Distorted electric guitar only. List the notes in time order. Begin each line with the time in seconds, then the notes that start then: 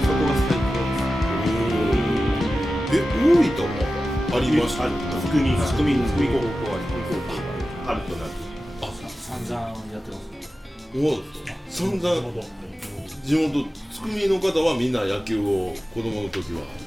0.03 C3 G3 C4
0.27 G3 C4
0.50 C3 G3 C4
0.73 G3 C4
0.97 C3 G3 C4
1.20 G3 C4
1.44 C3 G3 C4
1.91 C#3 G#3 C#4
2.15 G#3 C#4
2.40 C#3 G#3 C#4
2.63 G#3 C#4
2.87 C#3 G#3 C#4
3.11 G#3 C#4
3.33 C#3 G#3 C#4
3.81 C#3 G#3 C#4
4.05 G#3 C#4
4.31 C#3 G#3 C#4
4.55 G#3 C#4
4.77 C#3 G#3 C#4
5.01 G#3 C#4
5.24 C#3 G#3 C#4
5.72 F2 C3 F3
5.96 C3 F3
6.20 F2 C3 F3
6.42 C3 F3
6.67 F2 C3 F3
6.90 C3 F3
7.14 F2 C3 F3
7.60 F2 C3 F3
7.84 C3 F3
8.08 F2 C3 F3
8.32 C3 F3
8.55 F2 C3 F3
8.80 C3 F3
9.03 F2 C3 F3
9.51 A#2 F3 A#3
9.74 F3 A#3
9.99 A#2 F3 A#3
10.23 F3 A#3
10.46 A#2 F3 A#3
10.71 F3 A#3
10.96 A#2 F3 A#3
11.42 A#2 F3 A#3
11.65 F3 A#3
11.88 A#2 F3 A#3
12.13 F3 A#3
12.37 A#2 F3 A#3
12.60 F3 A#3
12.83 A#2 F3 A#3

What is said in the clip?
そこが最高です。おーえ大分は？ありました。ある。つくみ。つくみ。つくみ高校高校あります春と夏。散々やってます。ね散々地元。つくみの方はみんな野球を子供の時は